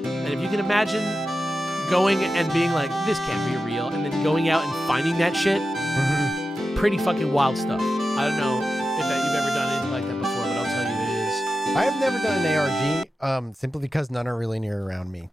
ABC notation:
X:1
M:4/4
L:1/16
Q:1/4=74
K:C
V:1 name="Harmonica"
z4 e2 d4 A2 G2 G2- | G2 z4 c d g a g a g4 | z6 c d g a g a f4 | z2 d e g a6 g3 e2 |]
V:2 name="Mandolin"
G, c g c E g E c G, c g c E g E c | G, B g B D g D B G, B g B D g D B | A, c g c F g F c A, c g c F g F c | G, B g B D g D B G, B g B D g D B |]
V:3 name="Steel-string acoustic guitar"
[C,E,G,CE]2 [E,G,CE] [G,CE] [C,E,G,CE]2 [E,G,CE]3 [G,CE] [E,G,CE] [G,CE] [C,E,G,CE]2 [E,G,CE]2 | [E,,B,,E,G,DE] [E,G,DE] [E,G,DE] [E,G,DE] [E,,B,,E,G,DE]2 [E,G,DE]3 [E,G,DE] [E,G,DE] [E,G,DE] [E,,B,,E,G,DE]2 [E,G,DE]2 | [F,A,CG]2 [F,A,CG] [A,CG] [F,A,CG]2 [F,A,CG]3 [A,CG] [F,A,CG] [A,CG] [F,A,CG]2 [F,A,CG]2 | [G,,D,G,B,DG]2 [G,B,DG] [G,B,DG] [G,,D,G,B,DG]2 [G,B,DG]3 [G,B,DG] [G,B,DG] [G,B,DG] [G,,D,G,B,DG]2 [G,B,DG]2 |]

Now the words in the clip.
And if you can imagine going and being like, this can't be real, and then going out and finding that shit, hmm pretty fucking wild stuff. I don't know if that you've ever done anything like that before, but I'll tell you it is. I have never done an ARG, um, simply because none are really near around me